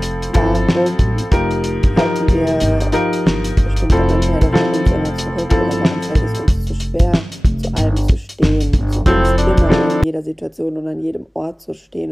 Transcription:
Already playing: F1 F3 C4 E4 A4
0.02 closed hi-hat
0.22 closed hi-hat
0.33 G1 F3 C4 E4 A4, kick, closed hi-hat
0.55 closed hi-hat
0.69 snare
0.86 closed hi-hat
0.99 A1, kick, closed hi-hat
1.18 closed hi-hat
1.31 F1 F3 D#4 G4 A#4, kick, closed hi-hat
1.51 closed hi-hat
1.64 closed hi-hat
1.83 G1, kick, closed hi-hat
1.96 F3 D#4 G4 A#4, snare
2.16 closed hi-hat
2.28 F1, kick, closed hi-hat
2.47 closed hi-hat
2.60 G1, closed hi-hat
2.80 closed hi-hat
2.92 F3 D#4 G4 A#4, closed hi-hat
3.13 closed hi-hat
3.26 G1, snare
3.44 closed hi-hat
3.57 G1, kick, closed hi-hat
3.76 closed hi-hat
3.90 F1 F3 C4 E4 A4, kick, closed hi-hat
4.09 closed hi-hat
4.22 closed hi-hat
4.41 E1, kick, closed hi-hat
4.52 F3 C4 E4 A4, snare
4.74 closed hi-hat
4.86 F1, kick, closed hi-hat
5.05 closed hi-hat
5.18 closed hi-hat
5.38 closed hi-hat
5.50 G1 F3 C4 E4 A4, kick, closed hi-hat
5.71 closed hi-hat
5.85 snare
6.02 closed hi-hat
6.15 A1, kick, closed hi-hat
6.35 closed hi-hat
6.48 F1, kick, closed hi-hat
6.67 closed hi-hat
6.80 closed hi-hat
6.99 G1, kick, closed hi-hat
7.14 snare
7.32 closed hi-hat
7.45 F1, kick, closed hi-hat
7.63 closed hi-hat
7.76 G1, closed hi-hat
7.97 closed hi-hat
8.08 kick, closed hi-hat
8.29 closed hi-hat
8.42 G1, snare
8.60 closed hi-hat
8.73 G1, kick, closed hi-hat
8.93 closed hi-hat
9.06 F1 F3 C4 E4 A4, kick, closed hi-hat
9.25 closed hi-hat
9.38 D4, closed hi-hat
9.57 E1, kick, closed hi-hat
9.69 F3 C4 E4 A4, snare
9.90 closed hi-hat

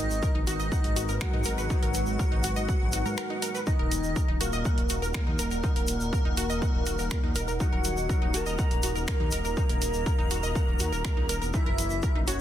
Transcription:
Already playing: G#3 D#4 A#4 B4 D#5
0.10 G#1, shaker
0.22 A#4, kick, shaker
0.35 G#1 D#4
0.47 G#1 D#4 F#4 D#5, open hi-hat, shaker
0.60 G#1 D#5, shaker
0.72 F#5, kick, shaker
0.84 G#1, open hi-hat
0.96 G#1 F#4, open hi-hat, shaker
1.09 G#1 A#4, shaker
1.21 F#4 A#4 F#5, finger snap, kick, shaker
1.33 G#2 D#4
1.44 G#1 A#4, open hi-hat, shaker
1.58 G#1 B4, shaker
1.70 D#4, kick, shaker
1.83 G#1 A#4, open hi-hat
1.94 G#1, open hi-hat, shaker
2.06 G#1, shaker
2.19 A#4, kick, shaker
2.32 G#1 D#4
2.44 G#1 F#4, open hi-hat, shaker
2.56 G#1 D#5, shaker
2.69 F#5, kick, shaker
2.81 G#1
2.92 G#1 F#4, open hi-hat, shaker
3.06 G#2 A#4, shaker
3.17 A#4, finger snap, shaker
3.30 D#4
3.42 A#4, open hi-hat, shaker
3.55 B4, shaker
3.67 D#4 D#5 F#5, kick, shaker
3.79 D#1 A#4
3.91 D#1, open hi-hat, shaker
4.04 D#1, shaker
4.16 A#4, kick, shaker
4.28 D#1 D#4
4.41 D#1 A#3 F#4 A#4, open hi-hat, shaker
4.53 D#1 D#5, shaker
4.65 F#5, kick, shaker
4.78 D#1, open hi-hat
4.89 D#1 F#4, open hi-hat, shaker
5.02 D#1 A#4, shaker
5.13 A#3 A#4, finger snap, kick, shaker
5.27 D#2 D#4
5.39 D#1 A#4, open hi-hat, shaker
5.51 D#1 A#4, shaker
5.63 D#4, kick, shaker
5.76 D#1 A#4, open hi-hat
5.87 D#1, open hi-hat, shaker
6.00 D#1, shaker
6.13 A#4, kick, shaker
6.25 D#1 D#4
6.37 D#1 F#4, open hi-hat, shaker
6.50 D#1 D#5, shaker
6.62 F#5, kick, shaker
6.74 D#1
6.86 D#1 F#4, open hi-hat, shaker
6.99 D#1 A#4, shaker
7.11 A#4, finger snap, kick, shaker
7.23 D#2 D#4
7.35 D#1 A#4, open hi-hat, shaker
7.48 D#1 A#4, shaker
7.60 D#4 F#4 F#5, kick, shaker
7.73 D#1 A#4
7.84 D#1, open hi-hat, shaker
7.97 D#1, shaker
8.09 A#4, kick, shaker
8.22 D#1 D#4
8.34 D#1 F#4 A#4 A#5, open hi-hat, shaker
8.46 D#1 D#5, shaker
8.58 F#5, kick, shaker
8.71 D#1, open hi-hat
8.83 D#1 F#4, open hi-hat, shaker
8.96 D#1 A#4, shaker
9.07 A#4 A#5, finger snap, kick, shaker
9.20 D#2 D#4
9.31 D#1 A#4, open hi-hat, shaker
9.45 D#1 A#4, shaker
9.57 D#4, kick, shaker
9.69 D#1 A#4, open hi-hat
9.82 D#1, open hi-hat, shaker
9.93 D#1, shaker
10.06 A#4, kick, shaker
10.19 D#1 D#4
10.31 D#1 F#4, open hi-hat, shaker
10.43 D#1 D#5, shaker
10.55 F#5, kick, shaker
10.68 D#1
10.79 D#2 F#4, open hi-hat, shaker
10.92 D#1 A#4, shaker
11.05 A#4, finger snap, kick, shaker
11.17 C#2 D#4
11.29 D#1 A#4, open hi-hat, shaker
11.42 E1 A#4, shaker
11.53 C#4 D#4 E4 F#4 A#4 E5, kick, shaker
11.66 F#1 A#4
11.78 F#1, open hi-hat, shaker
11.90 F#1, shaker
12.02 A#4, kick, shaker
12.15 F#1 D#4
12.27 F#1 C#4 F#4 C#5, open hi-hat, shaker

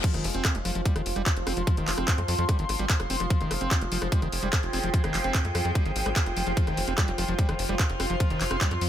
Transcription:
0.04 F3 F4, kick, closed hi-hat, crash
0.14 F1 D#3, cross-stick, closed hi-hat
0.24 F1 F3, open hi-hat
0.30 C5
0.34 F1 C4, closed hi-hat
0.45 kick, cross-stick, clap, closed hi-hat
0.55 F1 F3, closed hi-hat
0.65 F1 F3, cross-stick, open hi-hat
0.75 F1 F3, closed hi-hat
0.85 G3, kick, closed hi-hat
0.96 F1 D#3 C6, cross-stick, closed hi-hat
1.06 F1, open hi-hat
1.16 F1 G3, cross-stick, closed hi-hat
1.26 kick, clap, closed hi-hat
1.37 F1, closed hi-hat
1.47 F1 C4, cross-stick, open hi-hat
1.57 F1 F3, closed hi-hat
1.67 F3, kick, cross-stick, closed hi-hat
1.77 F1 D#3, closed hi-hat
1.88 F1 F3, clap, open hi-hat
1.98 F1 C4, cross-stick, closed hi-hat
2.08 kick, clap, closed hi-hat
2.18 F2 F3, cross-stick, closed hi-hat
2.28 F2 F3, open hi-hat
2.39 F2 F3, closed hi-hat
2.49 G3, kick, cross-stick, closed hi-hat
2.59 G1 D#3, closed hi-hat
2.69 G#1, cross-stick, open hi-hat
2.79 G#1 G3, closed hi-hat
2.90 kick, clap, closed hi-hat
3.00 F1, cross-stick, closed hi-hat
3.10 F1 C4, open hi-hat
3.20 F1 F3, cross-stick, closed hi-hat
3.30 F3 G#4, kick, closed hi-hat
3.41 F1 D#3, closed hi-hat
3.51 F1 F3, cross-stick, open hi-hat
3.61 F1 C4, closed hi-hat
3.71 kick, cross-stick, clap, closed hi-hat
3.81 F1 F3, closed hi-hat
3.92 F1 F3, open hi-hat
4.02 F1 F3, cross-stick, closed hi-hat
4.12 G3, kick, closed hi-hat
4.22 F1 D#3 G5, cross-stick, closed hi-hat
4.32 F1, open hi-hat
4.43 F1 G3, closed hi-hat
4.53 kick, cross-stick, clap, closed hi-hat
4.63 F1, closed hi-hat
4.73 F1 C4, cross-stick, open hi-hat
4.83 F1 F3, closed hi-hat
4.94 F3, kick, closed hi-hat
5.04 F1 D#3, cross-stick, closed hi-hat
5.14 F1 F3, clap, open hi-hat
5.24 F1 C4, cross-stick, closed hi-hat
5.34 kick, clap, closed hi-hat
5.45 F2 F3, closed hi-hat
5.55 F2 F3, cross-stick, open hi-hat
5.65 F2 F3, closed hi-hat
5.75 G3, kick, cross-stick, closed hi-hat
5.86 G1 D#3, closed hi-hat
5.96 G#1, open hi-hat
6.06 G#1 G3, cross-stick, closed hi-hat
6.16 G4, kick, clap, closed hi-hat
6.26 F1, cross-stick, closed hi-hat
6.37 F1 F3, open hi-hat
6.47 F1 F3, closed hi-hat
6.57 F3 F4, kick, closed hi-hat
6.67 F1 D#3, cross-stick, closed hi-hat
6.77 F1 F3, open hi-hat
6.88 F1 C4, closed hi-hat
6.98 G3, kick, cross-stick, clap, closed hi-hat
7.08 F1 F3, closed hi-hat
7.18 F1 F3, cross-stick, open hi-hat
7.28 F1 F3
7.39 G3, kick, closed hi-hat
7.49 F1 D#3 C6, cross-stick, closed hi-hat
7.59 F1, open hi-hat
7.69 F1 G3, cross-stick, closed hi-hat
7.79 kick, clap, closed hi-hat
7.90 F1, closed hi-hat
8.00 F1 C4, cross-stick, open hi-hat
8.10 F1 F3, closed hi-hat
8.20 F3, kick, cross-stick, closed hi-hat
8.30 F1 D#3, closed hi-hat
8.41 F1 F3, clap, open hi-hat
8.51 F1 C4, cross-stick, closed hi-hat
8.61 G3, kick, clap, closed hi-hat
8.71 F2 F3, cross-stick, closed hi-hat
8.81 F2 F3, open hi-hat

